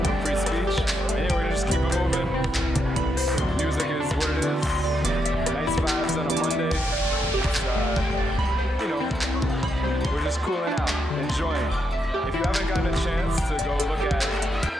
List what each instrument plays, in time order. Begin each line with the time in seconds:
0.01 808-style bass G1, string section A1 G2 D3, tine electric piano G3 G4, synth keys G5, kick, closed hi-hat
0.06 tine electric piano A4 D5
0.26 synth keys D5, closed hi-hat
0.46 synth keys A4, cross-stick, closed hi-hat
0.67 synth keys G4
0.78 808-style bass G1, kick, cross-stick
0.88 clap, closed hi-hat
1.09 synth keys A3, closed hi-hat
1.30 808-style bass G1, synth keys G5, kick, closed hi-hat
1.51 synth keys D5
1.68 808-style bass C2, tine electric piano C3 C4, closed hi-hat
1.72 tine electric piano E4 B4, synth keys B5
1.92 synth keys C5, closed hi-hat
2.13 synth keys E4, cross-stick, closed hi-hat
2.34 synth keys C4
2.44 808-style bass C2, kick, cross-stick
2.55 clap, closed hi-hat
2.76 808-style bass C3, synth keys C3, kick, closed hi-hat
2.95 808-style bass C2, tine electric piano C3 C4 E4 B4, synth keys B5, kick, closed hi-hat
3.17 synth keys C5, open hi-hat
3.34 string section A1 F#2 C3, 808-style bass D2, tine electric piano D3 C4, synth keys C6, kick, closed hi-hat
3.39 tine electric piano F#4 D5
3.59 synth keys D5, closed hi-hat
3.80 synth keys F#4, cross-stick, closed hi-hat
4.00 synth keys D4
4.11 808-style bass D2, kick, cross-stick
4.21 clap, closed hi-hat
4.40 tine electric piano D3 C4 F#4 D5, synth keys D3, closed hi-hat
4.62 808-style bass D2, synth keys C6, kick, closed hi-hat
4.84 synth keys D5
5.01 808-style bass E1, tine electric piano E3 B3, synth keys D6, closed hi-hat
5.06 tine electric piano G4 D5
5.26 synth keys E5, closed hi-hat
5.46 synth keys G4, cross-stick, closed hi-hat
5.67 synth keys E4
5.78 808-style bass E1, kick, cross-stick
5.88 clap, closed hi-hat
6.08 synth keys E3, closed hi-hat
6.28 tine electric piano E3 B3 G4 D5, synth keys D6, closed hi-hat
6.37 closed hi-hat
6.44 closed hi-hat
6.51 synth keys E5, closed hi-hat
6.71 808-style bass G1, synth keys G5, kick, downlifter
6.92 synth keys D5
7.13 synth keys A4
7.34 synth keys G4
7.44 808-style bass G1, kick
7.55 clap
7.75 synth keys A3
7.96 808-style bass G1, synth keys G5, kick
8.17 synth keys D5
8.38 808-style bass C2, synth keys B5
8.59 synth keys C5
8.80 synth keys E4
9.00 synth keys C4
9.11 808-style bass C2, kick
9.21 clap
9.42 808-style bass C3, synth keys C3, kick
9.63 808-style bass C2, synth keys B5, kick
9.84 synth keys C5
10.04 808-style bass D2, synth keys C6, kick
10.25 synth keys D5
10.46 synth keys F#4
10.67 synth keys D4
10.78 808-style bass D2, kick
10.88 clap
11.10 synth keys D3
11.29 808-style bass D2, synth keys C6, kick
11.51 synth keys D5
11.71 808-style bass E1, synth keys D6
11.92 synth keys E5
12.14 synth keys G4
12.34 synth keys E4
12.44 808-style bass E1, kick
12.55 clap
12.75 808-style bass E1, synth keys E3, kick
12.96 808-style bass E1, synth keys D6, kick
13.17 synth keys E5
13.38 808-style bass G1, synth keys G5, kick, closed hi-hat
13.59 synth keys D5, closed hi-hat
13.79 synth keys A4, closed hi-hat
14.00 synth keys G4
14.11 808-style bass G1, kick
14.21 clap, closed hi-hat
14.42 synth keys A3, closed hi-hat
14.63 808-style bass G1, synth keys G5, kick, closed hi-hat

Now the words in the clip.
Frei Speech. And yeah, we're gonna just keep it moving. Music is what it is. Nice vibes on a Monday. It's uh you know, we're just cooling out, enjoying. If you haven't gotten a chance to go look at